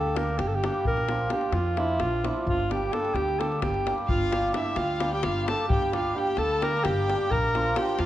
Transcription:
0.00 0.40 D2 medium
0.00 0.13 G3 medium
0.00 0.18 A4 medium
0.14 0.62 G3 medium
0.14 0.32 A#3 soft
0.14 0.32 D4 medium
0.14 0.32 G4 medium
0.14 0.40 A#4 medium
0.14 davul high medium
0.29 davul high soft
0.38 0.67 G1 medium
0.38 0.49 G4 medium
0.38 davul high medium
0.48 0.57 A4 medium
0.55 0.86 G4 medium
0.63 0.91 G3 medium
0.63 0.80 A#3 medium
0.63 0.80 D4 medium
0.63 0.80 G4 medium
0.63 davul high medium
0.74 davul high soft
0.85 1.26 A#1 medium
0.85 1.29 A#4 loud
0.85 davul low medium
0.97 davul high soft
1.08 1.30 F3 medium
1.08 1.25 A#3 soft
1.08 1.26 D4 soft
1.08 1.26 F4 medium
1.08 davul high medium
1.30 1.75 F3 medium
1.30 1.47 A#3 medium
1.30 1.47 D4 soft
1.30 1.48 F4 medium
1.30 1.55 G4 medium
1.30 davul high medium
1.41 davul high soft
1.52 2.01 F2 medium
1.52 1.80 F4 medium
1.52 davul high medium
1.76 2.22 F3 medium
1.76 1.94 A#3 medium
1.76 1.94 D4 medium
1.76 2.03 E4 medium
1.76 1.95 F4 medium
1.76 davul high medium
1.89 davul high soft
2.00 2.28 A#1 medium
2.00 2.27 F4 medium
2.00 davul high medium
2.24 2.52 F3 medium
2.24 2.41 A#3 medium
2.24 2.41 D4 medium
2.24 2.48 E4 medium
2.24 2.41 F4 medium
2.24 davul high medium
2.36 davul high soft
2.46 2.87 G1 medium
2.46 2.73 F4 medium
2.46 davul low medium
2.60 davul high soft
2.69 2.90 G3 medium
2.69 2.86 A#3 soft
2.69 2.86 D4 soft
2.69 2.87 G4 medium
2.69 2.95 G4 medium
2.69 davul high medium
2.83 davul high soft
2.91 3.38 G3 medium
2.91 3.08 A#3 soft
2.91 3.09 D4 soft
2.91 3.09 G4 medium
2.91 3.16 A4 medium
2.91 davul high medium
3.05 davul high soft
3.14 3.63 D2 medium
3.14 3.41 G4 medium
3.14 davul high medium
3.28 davul high soft
3.39 3.85 G3 medium
3.39 3.56 A#3 soft
3.39 3.56 D4 medium
3.39 3.56 G4 medium
3.39 3.61 A4 medium
3.39 davul high medium
3.52 davul high soft
3.62 3.90 G1 medium
3.62 3.96 G4 medium
3.62 davul high medium
3.62 davul low medium
3.74 davul high soft
3.86 4.14 G3 medium
3.86 4.03 A#3 medium
3.86 4.03 D4 medium
3.86 4.03 G4 medium
3.86 davul high medium
3.98 davul high soft
4.07 4.49 G1 medium
4.07 4.51 F4 medium
4.07 4.50 F5 medium
4.07 davul low medium
4.21 davul high soft
4.31 4.51 G3 medium
4.31 4.48 A#3 medium
4.31 4.48 D4 medium
4.31 4.49 G4 medium
4.31 davul high medium
4.52 4.99 G3 medium
4.52 4.69 A#3 medium
4.52 4.70 D4 medium
4.52 4.77 E4 medium
4.52 4.70 G4 medium
4.52 4.78 E5 medium
4.52 davul high medium
4.66 davul high soft
4.75 5.25 D2 medium
4.75 5.12 F4 medium
4.75 5.12 F5 medium
4.75 davul high medium
5.00 5.44 G3 medium
5.00 5.17 A#3 medium
5.00 5.17 D4 medium
5.00 5.17 G4 medium
5.00 davul high medium
5.12 5.26 G4 medium
5.12 5.25 G5 medium
5.12 davul high soft
5.23 5.52 G1 medium
5.23 5.48 F4 medium
5.23 5.47 F5 medium
5.23 davul high medium
5.45 5.91 G3 medium
5.45 5.63 A#3 medium
5.45 5.63 D4 medium
5.45 5.64 G4 medium
5.45 5.68 A4 medium
5.45 5.68 A5 medium
5.45 davul high medium
5.60 davul high soft
5.68 6.10 G1 medium
5.68 5.91 G4 medium
5.68 5.92 G5 medium
5.68 davul low medium
5.82 davul high soft
5.92 6.13 G3 medium
5.92 6.09 A#3 soft
5.92 6.09 D4 medium
5.92 6.17 F4 medium
5.92 6.09 G4 medium
5.92 davul high medium
5.97 6.19 F5 medium
6.15 6.60 G3 medium
6.15 6.31 A#3 medium
6.15 6.32 D4 medium
6.15 6.40 G4 medium
6.15 6.32 G4 medium
6.15 6.39 G5 medium
6.27 davul high soft
6.37 6.86 D2 medium
6.37 6.64 A4 loud
6.37 6.65 A5 medium
6.37 davul high medium
6.61 7.07 G3 medium
6.61 6.78 A#3 medium
6.61 6.78 D4 medium
6.61 6.78 G4 medium
6.61 6.85 A#4 loud
6.61 6.87 A#5 medium
6.61 davul high medium
6.73 davul high soft
6.84 7.13 G1 medium
6.84 7.33 G4 loud
6.84 7.34 G5 medium
6.84 davul high medium
7.08 7.36 G3 medium
7.08 7.25 A#3 medium
7.08 7.25 D4 medium
7.08 7.26 G4 medium
7.08 davul high medium
7.21 davul high soft
7.31 7.72 A#1 medium
7.31 7.79 A#4 loud
7.31 7.79 A#5 medium
7.31 davul low medium
7.44 davul high soft
7.54 7.75 F3 medium
7.54 7.70 A#3 medium
7.54 7.71 D4 medium
7.54 7.71 F4 medium
7.54 davul high medium
7.76 8.05 F3 medium
7.76 7.93 A#3 medium
7.76 7.93 D4 medium
7.76 7.93 F4 medium
7.76 8.01 G4 medium
7.76 8.00 G5 medium
7.76 davul high medium
7.88 davul high soft
7.98 8.05 F2 medium
7.98 8.05 F4 medium
7.98 8.05 F5 medium
7.98 davul high medium

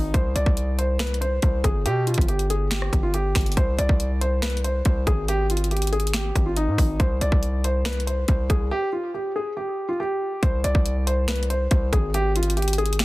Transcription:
0.00 0.13 G#1 loud
0.00 0.11 D#4 medium
0.14 0.35 C2 loud
0.14 0.31 C5 medium
0.14 kick loud
0.14 closed hi-hat medium
0.35 0.46 C2 loud
0.35 0.76 D5 medium
0.35 closed hi-hat medium
0.46 1.39 C2 loud
0.46 kick medium
0.57 closed hi-hat medium
0.79 0.95 C5 medium
0.79 closed hi-hat medium
0.99 1.16 B4 medium
0.99 finger snap medium
0.99 snare loud
0.99 closed hi-hat medium
1.07 closed hi-hat medium
1.14 closed hi-hat medium
1.21 1.38 C5 medium
1.21 closed hi-hat medium
1.42 1.63 C2 loud
1.42 1.59 C5 medium
1.42 kick medium
1.42 closed hi-hat medium
1.64 1.87 G1 loud
1.64 1.81 G#4 medium
1.64 kick loud
1.64 closed hi-hat medium
1.85 2.16 B2 loud
1.85 2.02 G4 loud
1.85 closed hi-hat medium
2.07 2.23 F4 medium
2.07 closed hi-hat soft
2.14 2.90 G1 loud
2.14 kick medium
2.14 closed hi-hat medium
2.21 closed hi-hat medium
2.28 2.45 G4 medium
2.28 closed hi-hat medium
2.39 closed hi-hat soft
2.50 2.67 G#4 medium
2.50 closed hi-hat medium
2.71 3.01 G4 medium
2.71 finger snap medium
2.71 snare loud
2.71 closed hi-hat medium
2.82 cross-stick loud
2.93 3.34 G1 loud
2.93 kick medium
2.93 closed hi-hat medium
3.03 3.11 F4 medium
3.14 3.54 G4 medium
3.14 closed hi-hat medium
3.35 3.56 G1 loud
3.35 finger snap medium
3.35 kick loud
3.35 snare loud
3.35 closed hi-hat medium
3.41 closed hi-hat medium
3.46 closed hi-hat medium
3.52 closed hi-hat medium
3.57 3.78 C2 loud
3.57 3.74 C5 medium
3.57 kick loud
3.57 closed hi-hat medium
3.78 3.89 C2 loud
3.78 4.19 D5 medium
3.78 closed hi-hat medium
3.89 4.82 C2 loud
3.89 kick medium
4.00 closed hi-hat medium
4.21 4.38 C5 medium
4.21 closed hi-hat medium
4.42 4.59 B4 medium
4.42 finger snap medium
4.42 snare loud
4.42 closed hi-hat medium
4.50 closed hi-hat medium
4.57 closed hi-hat medium
4.64 4.81 C5 medium
4.64 closed hi-hat medium
4.85 5.06 C2 loud
4.85 5.02 C5 medium
4.85 kick loud
4.85 closed hi-hat medium
5.07 6.31 G#1 loud
5.07 5.24 G#4 medium
5.07 kick loud
5.07 closed hi-hat medium
5.28 5.45 G4 loud
5.28 closed hi-hat medium
5.50 5.67 F4 medium
5.50 closed hi-hat medium
5.57 closed hi-hat medium
5.64 closed hi-hat medium
5.71 5.88 G4 medium
5.71 closed hi-hat soft
5.77 closed hi-hat medium
5.82 closed hi-hat medium
5.87 closed hi-hat medium
5.93 6.09 G#4 medium
5.93 closed hi-hat soft
6.00 closed hi-hat medium
6.07 closed hi-hat medium
6.14 6.44 G4 medium
6.14 finger snap medium
6.14 snare loud
6.14 closed hi-hat medium
6.36 6.69 G#1 loud
6.36 kick medium
6.36 closed hi-hat medium
6.46 6.54 F4 medium
6.57 6.97 D#4 medium
6.57 closed hi-hat medium
6.68 6.78 G#2 loud
6.78 6.99 G#1 loud
6.78 kick loud
6.78 open hi-hat medium
7.00 7.20 C2 loud
7.00 7.16 C5 medium
7.00 kick loud
7.00 closed hi-hat medium
7.21 7.32 C2 loud
7.21 7.62 D5 medium
7.21 closed hi-hat medium
7.32 8.25 C2 loud
7.32 kick medium
7.43 closed hi-hat medium
7.64 7.81 C5 medium
7.64 closed hi-hat medium
7.85 8.02 B4 medium
7.85 finger snap medium
7.85 snare loud
7.85 closed hi-hat medium
7.93 closed hi-hat medium
8.00 closed hi-hat medium
8.07 8.24 C5 medium
8.07 closed hi-hat medium
8.28 8.49 C2 loud
8.28 8.45 C5 medium
8.28 kick medium
8.28 closed hi-hat medium
8.50 8.70 C2 loud
8.50 8.66 G#4 medium
8.50 kick loud
8.50 closed hi-hat medium
8.71 8.88 G4 loud
8.93 9.09 F4 medium
9.14 9.31 G4 medium
9.36 9.52 G#4 medium
9.57 9.87 G4 medium
9.89 9.97 F4 medium
10.00 10.40 G4 medium
10.43 10.63 C2 loud
10.43 10.59 C5 medium
10.43 kick loud
10.43 closed hi-hat medium
10.64 10.74 C2 loud
10.64 11.04 D5 medium
10.64 closed hi-hat medium
10.75 11.67 C2 loud
10.75 kick loud
10.86 closed hi-hat medium
11.07 11.23 C5 medium
11.07 closed hi-hat medium
11.28 11.45 B4 medium
11.28 finger snap medium
11.28 snare loud
11.28 closed hi-hat medium
11.36 closed hi-hat medium
11.43 closed hi-hat medium
11.50 11.66 C5 medium
11.50 closed hi-hat medium
11.71 11.92 C2 loud
11.71 11.88 C5 medium
11.71 kick loud
11.71 closed hi-hat medium
11.93 13.05 G#1 loud
11.93 12.09 G#4 medium
11.93 kick loud
11.93 closed hi-hat medium
12.14 12.31 G4 loud
12.14 closed hi-hat medium
12.36 12.53 F4 medium
12.36 closed hi-hat medium
12.43 closed hi-hat medium
12.50 closed hi-hat medium
12.57 12.73 G4 medium
12.57 closed hi-hat soft
12.62 closed hi-hat medium
12.68 closed hi-hat medium
12.73 closed hi-hat medium
12.78 12.95 G#4 medium
12.78 closed hi-hat soft
12.86 closed hi-hat medium
12.93 closed hi-hat medium
12.99 13.05 G4 medium
12.99 finger snap loud
12.99 snare loud
12.99 closed hi-hat medium

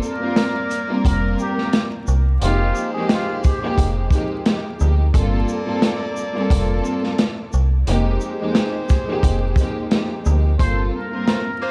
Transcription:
0.00 0.16 G2 loud
0.00 0.16 A#3 medium
0.00 2.04 A#3 medium
0.00 0.17 C4 medium
0.00 0.17 F4 medium
0.00 0.18 A4 loud
0.00 2.04 A#4 medium
0.00 1.01 A#4 medium
0.00 2.04 D5 loud
0.00 shaker medium
0.19 0.66 G2 loud
0.19 0.66 A#3 medium
0.19 0.67 C4 medium
0.19 0.67 F4 medium
0.19 0.68 A#4 loud
0.36 snare loud
0.36 closed hi-hat medium
0.71 closed hi-hat medium
0.71 shaker medium
0.88 2.13 G2 loud
0.88 2.13 A#3 loud
0.88 2.14 C4 medium
0.88 2.14 F4 medium
0.88 2.15 A#4 loud
1.05 1.36 F1 loud
1.05 1.36 A#4 medium
1.05 kick medium
1.05 closed hi-hat loud
1.39 1.89 G4 medium
1.39 shaker medium
1.58 snare soft
1.73 snare loud
1.73 closed hi-hat medium
2.07 2.39 C2 loud
2.07 shaker medium
2.41 2.73 F1 loud
2.41 2.89 F2 loud
2.41 4.76 G#3 medium
2.41 2.90 G#3 medium
2.41 2.90 A#3 medium
2.41 2.91 D#4 loud
2.41 2.91 F4 loud
2.41 4.76 G4 loud
2.41 2.91 G4 loud
2.41 4.76 C5 loud
2.41 closed hi-hat medium
2.76 shaker medium
2.93 3.40 F2 medium
2.93 3.40 G#3 medium
2.93 3.41 A#3 medium
2.93 3.41 D#4 medium
2.93 3.41 G4 loud
2.93 3.08 G#4 medium
3.09 3.40 F4 medium
3.09 snare loud
3.09 closed hi-hat medium
3.44 3.93 G4 medium
3.44 kick medium
3.44 closed hi-hat medium
3.44 shaker medium
3.61 4.07 F2 loud
3.61 4.08 G#3 medium
3.61 4.08 A#3 loud
3.61 4.08 D#4 medium
3.61 4.09 G4 loud
3.78 4.09 F1 loud
3.78 kick medium
3.78 closed hi-hat loud
4.11 4.43 F2 medium
4.11 4.44 G#3 medium
4.11 4.44 A#3 medium
4.11 4.44 D#4 medium
4.11 4.45 G4 loud
4.11 kick loud
4.11 closed hi-hat medium
4.11 shaker medium
4.45 4.76 F2 medium
4.45 4.76 G#3 medium
4.45 4.77 A#3 medium
4.45 4.78 D#4 medium
4.45 4.79 G4 medium
4.45 snare loud
4.45 closed hi-hat medium
4.77 5.10 F2 medium
4.77 5.10 G#3 medium
4.77 5.11 A#3 medium
4.77 5.11 D#4 medium
4.77 5.12 G4 medium
4.77 shaker medium
4.81 5.11 D2 medium
5.13 5.45 G1 loud
5.13 5.62 G2 loud
5.13 7.48 A#3 medium
5.13 5.62 A#3 medium
5.13 5.62 C4 medium
5.13 5.63 F4 loud
5.13 7.48 A4 medium
5.13 5.63 A4 loud
5.13 7.48 D5 loud
5.13 kick loud
5.13 closed hi-hat medium
5.48 shaker medium
5.65 6.12 G2 medium
5.65 6.12 A#3 medium
5.65 6.12 C4 medium
5.65 6.13 F4 medium
5.65 6.13 A4 loud
5.82 snare loud
5.82 closed hi-hat medium
6.17 shaker medium
6.34 7.59 G2 loud
6.34 7.59 A#3 loud
6.34 7.59 C4 medium
6.34 7.60 F4 medium
6.34 7.60 A4 loud
6.50 6.82 F1 loud
6.50 kick medium
6.50 closed hi-hat loud
6.85 shaker medium
7.04 snare soft
7.18 snare loud
7.18 closed hi-hat medium
7.53 7.84 C2 medium
7.53 shaker medium
7.87 8.18 F1 loud
7.87 8.35 F2 medium
7.87 10.22 G#3 medium
7.87 8.35 G#3 medium
7.87 8.36 A#3 medium
7.87 8.36 D#4 medium
7.87 10.22 G4 medium
7.87 8.36 G4 loud
7.87 10.22 C5 loud
7.87 closed hi-hat loud
8.21 shaker medium
8.40 8.85 F2 medium
8.40 8.86 G#3 medium
8.40 8.86 A#3 medium
8.40 8.87 D#4 medium
8.40 8.87 G4 loud
8.55 snare loud
8.55 closed hi-hat medium
8.89 kick medium
8.89 snare soft
8.89 closed hi-hat medium
8.89 shaker medium
9.06 9.53 F2 loud
9.06 9.53 G#3 medium
9.06 9.54 A#3 medium
9.06 9.54 D#4 medium
9.06 9.54 G4 loud
9.23 9.54 F1 loud
9.23 kick medium
9.23 closed hi-hat loud
9.56 9.89 F2 medium
9.56 9.89 G#3 medium
9.56 9.89 A#3 medium
9.56 9.90 D#4 medium
9.56 9.90 G4 loud
9.56 kick loud
9.56 closed hi-hat medium
9.56 shaker medium
9.91 10.21 F2 medium
9.91 10.22 G#3 medium
9.91 10.23 A#3 medium
9.91 10.23 D#4 medium
9.91 10.24 G4 medium
9.91 snare loud
9.91 closed hi-hat medium
10.22 10.57 D2 medium
10.22 10.55 F2 medium
10.22 10.56 G#3 medium
10.22 10.56 A#3 medium
10.22 10.57 D#4 medium
10.22 10.57 G4 medium
10.22 shaker medium
10.58 10.91 G1 loud
10.58 11.07 G2 medium
10.58 11.07 A#3 medium
10.58 11.08 C4 medium
10.58 11.08 F4 medium
10.58 11.09 A4 loud
10.58 10.90 C5 loud
10.58 kick loud
10.58 closed hi-hat medium
10.94 11.70 A#4 medium
11.10 11.57 G2 medium
11.10 11.57 A#3 medium
11.10 11.58 C4 medium
11.10 11.58 F4 medium
11.10 11.58 A#4 loud
11.27 11.43 A3 medium
11.27 11.43 F4 medium
11.27 11.43 C5 medium
11.27 snare loud
11.27 closed hi-hat medium
11.61 11.70 A#3 loud
11.61 11.70 F4 loud
11.61 11.70 C5 loud

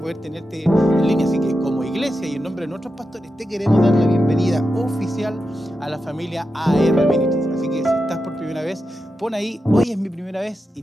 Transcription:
0.00 0.64 A2 medium
0.00 0.65 D3 medium
0.00 0.66 G3 medium
0.00 0.68 A3 medium
0.00 0.69 C4 medium
0.00 0.70 F4 medium
0.66 3.64 E3 medium
0.66 3.66 G3 medium
0.72 3.67 A3 medium
0.72 3.69 C4 medium
0.78 3.70 G4 medium
3.66 6.64 A2 medium
3.66 6.66 D3 medium
3.71 6.67 G3 medium
3.71 6.68 A3 medium
3.76 6.69 C4 medium
3.76 6.70 F4 medium
6.66 9.65 E3 medium
6.66 9.66 G3 medium
6.72 9.68 A3 medium
6.72 9.69 C4 medium
6.78 9.71 G4 medium
6.97 7.08 D5 medium
7.10 7.80 C5 medium
7.85 8.43 E5 medium
9.65 9.83 A2 medium
9.65 9.83 D3 medium
9.70 9.83 G3 medium
9.70 9.83 A3 medium
9.75 9.83 C4 medium
9.75 9.83 F4 medium

